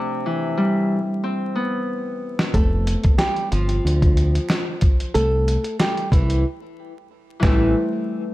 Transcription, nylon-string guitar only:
2.54 A3 A4
3.18 G3 G4
3.51 F3 F4
5.14 A3 A4
5.81 G3 G4
6.12 E3 E4
7.43 E3

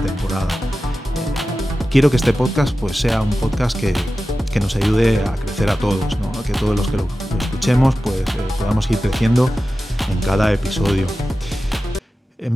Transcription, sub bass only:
0.19 E1
0.40 E1
0.62 E1
0.83 E1
1.05 E1
1.27 E1
1.59 E1
1.70 E1
1.91 E1
2.13 E1
2.34 E1
2.56 E1
2.78 E1
2.99 E1
3.32 E1
3.42 E1
3.64 E1
3.85 E1
4.07 E1
4.29 E1
4.50 E1
4.72 E1
5.04 E1
5.15 E1
5.36 E1
5.58 E1
5.80 E1
6.01 E1
6.23 E1
6.44 E1
6.77 E1
6.88 E1
7.09 E1
7.31 E1
7.53 E1
7.74 E1
7.96 E1
8.17 E1
8.49 E1
8.60 E1
8.82 E1
9.03 E1
9.25 E1
9.47 E1
9.68 E1
9.90 E1
10.22 E1
10.33 E1
10.54 E1
10.76 E1
10.98 E1
11.19 E1
11.41 E1
11.62 E1
11.95 E1

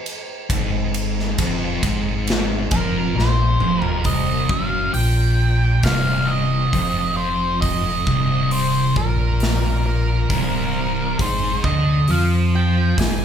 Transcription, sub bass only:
0.50 G#1
1.39 F1
1.83 G#1
2.72 F1
3.15 A#1
3.61 F1
4.05 C1
4.49 F#1
4.94 A#1
5.84 C1
6.73 F1
8.07 C1
8.96 A#1
10.30 C1
11.19 G#1
11.64 D2
12.09 F2
12.98 G#1

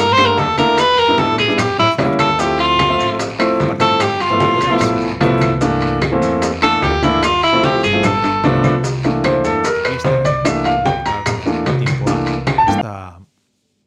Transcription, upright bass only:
Already playing: G2
0.37 E2
1.38 A1
1.98 D2
2.99 A1
3.60 G1
4.61 B1
5.21 C2
6.22 E2
6.82 D2
7.83 G1
8.43 C2
9.44 E2
10.05 C2
11.06 E2
11.66 C2
12.67 G2

